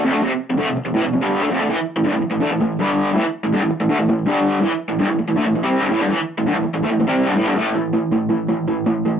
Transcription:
0.03 F2 C3
0.12 D3 A3
0.21 F2 C3
0.31 muted overdriven electric guitar stroke
0.50 F2 C3
0.57 D3 A3
0.66 F2 C3
0.77 muted overdriven electric guitar stroke
0.85 F2 C3
0.94 A2 E3
1.03 F2 C3
1.13 F2 C3
1.21 G2 D3 G3
1.40 D3 A3
1.50 F2 C3
1.59 D3 A3
1.69 A2 E3
1.78 muted overdriven electric guitar stroke
1.96 A2 E3
2.04 G2 D3
2.13 A2 E3
2.23 muted overdriven electric guitar stroke
2.31 A2 E3
2.41 D3 A3
2.52 A2 E3
2.61 A2 E3
2.79 G2 D3 G3
3.14 A2 E3
3.25 muted overdriven electric guitar stroke
3.44 A2 E3
3.53 G2 D3
3.61 A2 E3
3.71 muted overdriven electric guitar stroke
3.80 A2 E3
3.89 D3 A3
4.00 A2 E3
4.09 A2 E3
4.26 G2 D3 G3
4.61 A2 E3
4.72 muted overdriven electric guitar stroke
4.88 A2 E3
4.99 G2 D3
5.07 A2 E3
5.19 muted overdriven electric guitar stroke
5.28 A2 E3
5.36 D3 A3
5.46 A2 E3
5.55 A2 E3
5.63 C3 G3 C4
5.81 G2 D3
5.90 A2 E3
6.00 G2 D3
6.09 A2 E3
6.19 muted overdriven electric guitar stroke
6.38 A2 E3
6.46 G2 D3
6.55 A2 E3
6.64 muted overdriven electric guitar stroke
6.74 A2 E3
6.83 D3 A3
6.90 A2 E3
7.00 A2 E3
7.07 C3 G3 C4
7.26 G2 D3
7.35 A2 E3
7.46 G2 D3
7.56 A2 E3 A3
7.75 A2 E3
7.93 A2 E3
8.12 A2 E3
8.30 A2 E3
8.49 A2 E3
8.68 A2 E3
8.86 A2 E3
9.06 A2 E3

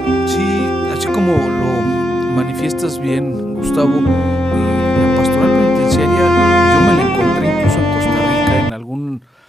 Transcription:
0.06 F2 G4
0.32 F3
0.59 C4
0.82 F4
1.08 C4 F4
1.35 G#3
1.60 F3
1.84 C3
2.11 F3
2.35 C3
2.59 C4
2.84 F4
3.08 C4
3.33 G#3
3.58 F3 C#4
3.82 C3
4.05 F1 F2 C4
4.51 F3 G#3 C4
4.95 F1 F2
5.41 F3 G#3 C4
5.90 F1 F2 F4
6.37 F3 G#3 C4
6.79 F1 F2
7.01 G4
7.21 F3 G#3 C4 F4
7.44 D#4
7.63 G1 G2 D4
8.05 E3 A#3
8.46 G1 G2

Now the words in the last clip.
Sí, así como lo manifiestas bien, Gustavo, eh, la pastoral penitenciaria, yo me la encontré incluso en Costa Rica, en algún,